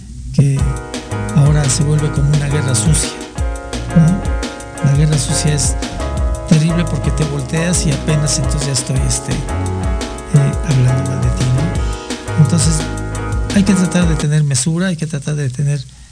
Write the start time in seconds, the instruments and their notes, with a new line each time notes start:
0.56 detuned saw bass G#1, grand piano B3 D#4 F#4 G#4, kick, closed hi-hat
0.62 grand piano A#4
0.76 closed hi-hat
0.94 snare, closed hi-hat
1.10 detuned saw bass G#2, grand piano B3 D#4 F#4 G#4 A#4, closed hi-hat
1.29 closed hi-hat
1.44 grand piano B3 D#4 F#4 G#4, kick, closed hi-hat
1.49 grand piano A#4
1.56 detuned saw bass G#1
1.64 snare, closed hi-hat
1.81 closed hi-hat
1.96 grand piano B3 D#4 F#4 G#4, closed hi-hat
2.01 grand piano A#4
2.16 kick, closed hi-hat
2.33 detuned saw bass F#1, snare, closed hi-hat
2.50 detuned saw bass G#2, grand piano B3 D#4 F#4 G#4 A#4, closed hi-hat
2.68 closed hi-hat
2.84 grand piano B3 D#4 F#4 G#4 A#4, kick, closed hi-hat
3.03 snare, closed hi-hat
3.21 snare, closed hi-hat
3.35 grand piano C#4 F4 G#4 A#4, kick, closed hi-hat
3.41 grand piano C5
3.56 closed hi-hat
3.73 detuned saw bass A#1, snare, closed hi-hat
3.89 detuned saw bass F1, grand piano C#4 F4 G#4 A#4 C5, closed hi-hat
4.08 closed hi-hat
4.23 grand piano C#4 F4 G#4 A#4, kick, closed hi-hat
4.28 grand piano C5
4.43 snare, closed hi-hat
4.60 closed hi-hat
4.75 grand piano C#4 F4 G#4 A#4, closed hi-hat
4.80 grand piano C5
4.95 kick, closed hi-hat
5.13 detuned saw bass G#1, snare, closed hi-hat
5.29 detuned saw bass F1, grand piano C#4 F4 G#4 A#4 C5, closed hi-hat
5.47 closed hi-hat
5.64 grand piano C#4 F4 G#4 A#4 C5, kick, closed hi-hat
5.82 snare, closed hi-hat
5.92 detuned saw bass F1
5.98 detuned saw bass C#2, grand piano E4 G#4 B4 C#5 D#5, snare, closed hi-hat
6.15 detuned saw bass C#2, grand piano E4 G#4 B4 C#5, kick, closed hi-hat
6.20 grand piano D#5
6.35 closed hi-hat
6.52 snare, closed hi-hat
6.68 detuned saw bass G#1, grand piano E4 G#4 B4 C#5 D#5, closed hi-hat
6.87 closed hi-hat
7.02 grand piano E4 G#4 B4 C#5, kick, closed hi-hat
7.07 grand piano D#5
7.14 detuned saw bass C#2
7.22 snare, closed hi-hat
7.39 closed hi-hat
7.54 grand piano E4 G#4 B4 C#5, closed hi-hat
7.59 grand piano D#5
7.74 kick, closed hi-hat
7.92 detuned saw bass B1, snare, closed hi-hat
8.08 detuned saw bass G#1, grand piano E4 G#4 B4 C#5 D#5, closed hi-hat
8.27 closed hi-hat
8.41 grand piano E4 G#4 B4 C#5, kick, closed hi-hat
8.47 grand piano D#5
8.61 snare, closed hi-hat
8.79 snare, closed hi-hat
8.94 grand piano A3 C#4 E4 F#4, kick, closed hi-hat
8.99 grand piano G#4
9.14 closed hi-hat
9.31 detuned saw bass F#1, snare, closed hi-hat
9.47 detuned saw bass F#2, grand piano A3 C#4 E4 F#4 G#4, closed hi-hat
9.66 closed hi-hat
9.81 grand piano A3 C#4 E4 F#4, kick, closed hi-hat
9.86 grand piano G#4
10.01 snare, closed hi-hat
10.18 closed hi-hat
10.33 grand piano A3 C#4 E4 F#4, closed hi-hat
10.39 grand piano G#4
10.53 kick, closed hi-hat
10.71 detuned saw bass E1, snare, closed hi-hat
10.87 detuned saw bass F#2, grand piano A3 C#4 E4 F#4 G#4, closed hi-hat
11.06 closed hi-hat
11.22 grand piano A3 C#4 E4 F#4 G#4, kick, closed hi-hat
11.40 detuned saw bass E1, snare, closed hi-hat
11.56 detuned saw bass G#1, grand piano A3 C#4 E4 F#4 G#4, snare, closed hi-hat
11.73 detuned saw bass G#1, grand piano B3 D#4 F#4 G#4, kick, closed hi-hat, crash
11.78 grand piano A#4
11.93 closed hi-hat
12.10 snare, closed hi-hat
12.26 detuned saw bass G#2, grand piano B3 D#4 F#4 G#4 A#4, closed hi-hat
12.45 closed hi-hat
12.60 grand piano B3 D#4 F#4 G#4, kick, closed hi-hat
12.65 grand piano A#4
12.72 detuned saw bass G#1
12.80 snare, closed hi-hat
12.97 closed hi-hat
13.12 grand piano B3 D#4 F#4 G#4, closed hi-hat
13.17 grand piano A#4
13.32 kick, closed hi-hat
13.50 detuned saw bass F#1, snare, closed hi-hat
13.66 detuned saw bass G#2, grand piano B3 D#4 F#4 G#4 A#4, closed hi-hat
13.85 closed hi-hat
14.01 grand piano B3 D#4 F#4 G#4 A#4, kick, closed hi-hat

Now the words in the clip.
que ahora se vuelve como una guerra sucia, ¿no? La guerra sucia es terrible porque te volteas y apenas entonces ya estoy este, eh, hablando mal de ti, ¿no? Entonces hay que tratar de tener mesura, hay que tratar de tener